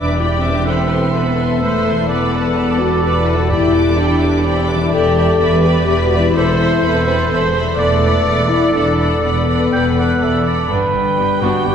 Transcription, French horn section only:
Already playing: D4
0.19 E4
0.36 C4
0.51 D4
0.67 C4
1.13 B3
1.61 A3
2.07 B3
2.79 F#4
3.02 G4
3.20 E4
3.36 F#4
3.51 E4
3.97 D4
4.45 C4
4.61 D4
4.79 E4
4.94 A4
5.65 G4
5.87 G4
6.05 F#4
6.19 E4
7.07 C4
7.77 A3
8.49 E4
8.73 D4
9.20 B3
10.70 G3 D4

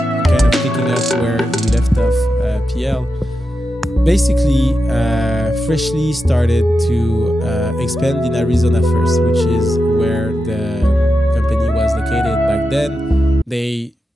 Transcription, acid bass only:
0.25 E2
0.39 A1
1.68 B1
3.96 B1
6.25 E2
8.53 E2
10.82 C#2
13.11 C#2

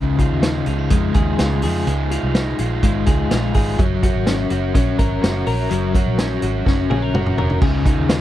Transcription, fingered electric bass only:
Already playing: C#2
0.30 D#2
0.67 C#2
0.91 F2
1.15 D#2
1.39 C#2
1.63 F2
1.87 C#2
2.23 C2
2.59 A#1
2.83 G#1
3.07 C#2
3.32 A#1
3.55 G#1
3.79 F#1
4.16 G#1
4.51 F#1
4.75 A#1
4.99 G#1
5.23 F#1
5.47 A#1
5.71 F#1
6.06 A#1
6.42 G#1
6.66 F#1
6.90 A#1
7.14 F#1
7.37 F1
7.62 C#2
7.97 D#2

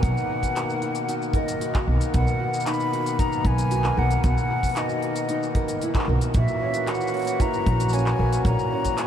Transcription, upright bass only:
0.03 B1
1.87 B1
2.14 B1
3.45 B1
3.97 B1
4.24 B1
6.08 B1
6.35 A#1
7.66 A#1
8.19 A#1
8.45 A#1

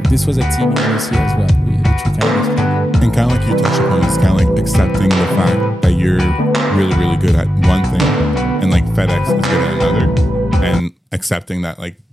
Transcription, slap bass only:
0.05 G1
0.41 D2
1.13 G1
2.05 G1
2.58 G2
2.94 A1
3.30 G1
4.02 A1
4.94 A1
5.47 A2
5.83 G1
6.19 D2
6.92 G1
7.83 B1
8.20 D2
8.36 B1
8.72 A1
9.09 G1
9.81 A1
10.73 A1

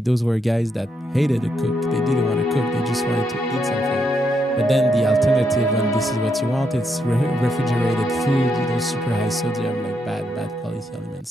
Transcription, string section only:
0.53 E3
0.65 B3
1.72 F#4
1.87 G#4
3.57 C#3
4.73 G#3
4.96 E4
6.61 E3
6.78 B3
6.95 F#4
7.09 G#4

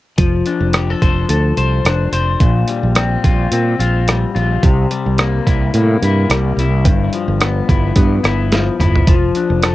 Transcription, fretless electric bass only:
0.19 F1
0.60 F1
1.02 F1
1.29 D2
1.57 C2
1.85 F1
2.12 F1
2.40 A#1
2.83 A#1
3.24 A#1
3.52 A#2
3.79 A#1
4.35 A#1
4.63 C2
5.06 C2
5.47 C2
5.74 A2
6.02 G2
6.29 C2
6.57 C2
6.85 G1
7.28 G1
7.69 G1
7.96 G2
8.24 G1
8.80 G1
9.07 F1
9.50 F1

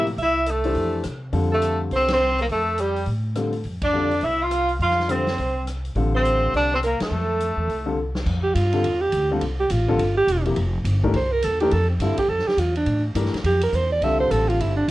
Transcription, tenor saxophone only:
0.22 E4
0.51 A3
1.54 A3
1.96 C4
2.13 C4
2.42 A#3
2.52 A3
2.81 G3
3.84 D4
4.25 E4
4.43 F4
4.82 F4
5.11 C4
6.16 C4
6.56 D4
6.75 C4
6.85 A#3
7.02 A3

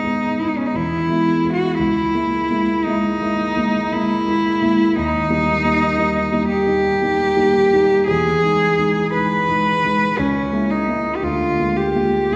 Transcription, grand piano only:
Already playing: G#2 G#3 B3 D#4
0.04 G#3 B3 D#4
0.40 G#3 B3 D#4
0.74 E2
1.09 G#3 B3 E4
1.44 G#3 B3 E4
1.79 C#2
2.14 G#3 A#3 E4
2.51 G#3 A#3 E4
2.87 G#3 A#3 E4
3.21 G#3 A#3 E4
3.57 G#3 A#3 E4
3.93 G#3 A#3 E4
4.28 G#3 A#3 E4
4.62 G#3 A#3 E4
4.96 D#2
5.30 G3 A#3 D#4
5.65 G3 A#3 D#4
5.98 G3 A#3 D#4
6.32 G3 A#3 D#4
6.67 G3 A#3 D#4
7.02 G3 A#3 D#4
7.37 G3 A#3 D#4
7.73 G3 A#3 D#4
8.08 E2
8.44 G#3 D#4
8.79 G#3 D#4
9.14 G#3 D#4
9.49 G#3 D#4
9.84 G#3 D#4
10.18 C#2
10.53 G#3 A#3 E4
10.88 G#3 A#3 E4
11.23 D2
11.59 G#3 A#3 F4
11.96 G#3 A#3 F4
12.32 G#3 A#3

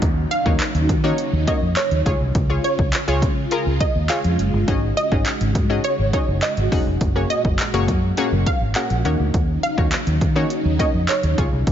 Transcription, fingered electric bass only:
0.02 D#2
0.46 D#2
0.75 D#2
0.89 D#3
1.33 D#2
1.62 F2
1.91 D#2
2.06 C#2
2.20 C2
2.35 C#2
2.79 C#2
3.08 C#2
3.22 C#3
3.66 C#2
3.95 D#2
4.25 F2
4.39 F#1
4.53 G1
4.68 G#1
5.12 G#1
5.41 G#1
5.55 G#2
5.99 G#1
6.28 F#1
6.57 G#1
6.72 E1
6.86 F1
7.01 F#1
7.45 F#1
7.74 F#1
7.88 F#2
8.32 F#1
8.61 G#1
8.90 A#1
9.05 D#2
9.20 D2
9.34 D#2
9.78 D#2
10.07 D#2
10.21 D#3
10.65 D#2
10.94 F2
11.23 D#2
11.38 C#2
11.52 C2
11.67 C#2

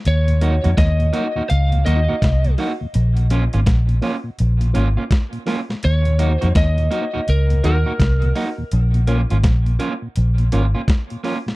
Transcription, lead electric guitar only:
0.08 C#5
0.78 D#5
1.50 F5
1.86 D#5
5.85 C#5
6.32 C5
6.57 D#5
7.30 A#4
7.65 A#4

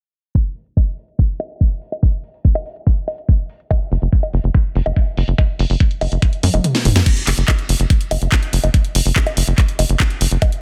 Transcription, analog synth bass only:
3.92 F#1
4.02 F#1
4.34 F#1
4.44 F#1
4.75 F#1
4.86 F#1
5.17 F#1
5.28 F#1
5.59 F#1
5.70 F#1
6.01 F#1
6.12 F#1
6.43 F#2
6.54 F#1
6.85 F#1
6.96 F#2
7.27 F#1
7.38 F#1
7.69 F#1
7.80 F#1
8.11 F#1
8.22 F#1
8.53 F#1
8.64 F#1
8.95 F#1
9.06 F#1
9.37 F#1
9.47 F#1
9.79 F#1
9.89 F#1
10.21 F#1
10.31 F#1

